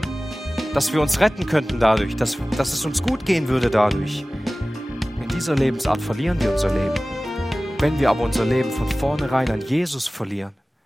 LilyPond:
<<
  \new Staff \with { instrumentName = "Violin" } { \time 7/8 \key bes \mixolydian \tempo 4 = 108 ees''2 r4. | r2. r8 | r2. r8 | r4 d''4 c''8 bes'8 aes'8 |
bes'4 c''4. r4 | }
  \new Staff \with { instrumentName = "Marimba" } { \time 7/8 \key bes \mixolydian c'4 ees'8 c'4 ees'8 f'8 | d'4 f'8 d'4 f'8 g'8 | d'4 f'8 d'4 f'8 g'8 | ees'4 g'8 ees'4 f'8 g'8 |
ees'4 g'8 ees'4 f'8 g'8 | }
  \new Staff \with { instrumentName = "Tonewheel organ" } { \time 7/8 \key bes \mixolydian <aes c' ees' g'>2.~ <aes c' ees' g'>8 | <c' d' f' aes'>2.~ <c' d' f' aes'>8~ | <c' d' f' aes'>2.~ <c' d' f' aes'>8 | <ees bes c' g'>2.~ <ees bes c' g'>8~ |
<ees bes c' g'>2.~ <ees bes c' g'>8 | }
  \new Staff \with { instrumentName = "Flugelhorn" } { \time 7/8 \key bes \mixolydian r2. r8 | r2. r8 | r2. r8 | r4 d'4 c'8 bes8 aes8 |
bes4 c'4. r4 | }
  \new Staff \with { instrumentName = "Upright bass" } { \clef bass \time 7/8 \key bes \mixolydian aes,,8 r16 ees,16 r16 aes,16 r16 aes,,8 aes,8 r16 aes,,16 r16 | bes,,8 r16 bes,,8 bes,,8 f,16 r16 bes,,16 r16 g,8. | d,8 r16 aes,,16 r16 bes,16 r16 bes,,8 bes,8 r16 bes,16 r16 | aes,,8 r16 aes,,8 aes,,8 ees,16 r16 aes,,16 r16 f,8. |
c,8 r16 g,,16 r16 aes,16 r16 aes,,8 aes,8 r16 aes,16 r16 | }
  \new DrumStaff \with { instrumentName = "Drums" } \drummode { \time 7/8 <hh bd>8 <hh sn>8 <hh sn>8 hh8 <hh bd>8 <hh bd>8 <hh bd>8 | <hh bd>8 <hh sn>8 <hh sn>8 hh8 <hh bd>8 hh8 <hh bd>8 | <hh bd>8 hh8 <hh sn>8 hh8 <hh bd>8 <hh bd sn>8 <hh bd>8 | <hh bd>8 hh8 <hh sn>8 hh8 <hh bd>8 hh8 <hh bd>8 |
<hh bd>8 hh8 <hh sn>8 hh8 <hh bd>8 <hh bd>8 <hh bd>8 | }
>>